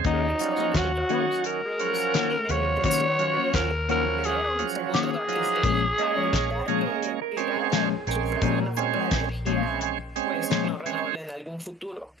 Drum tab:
HH |xxxxxxxx|xxxxxxxx|xxxxxxxx|xxxxxxxx|
SD |--o---o-|--o---o-|--o---o-|--o---o-|
BD |o-o-----|o-o-----|o-o-----|o-o-----|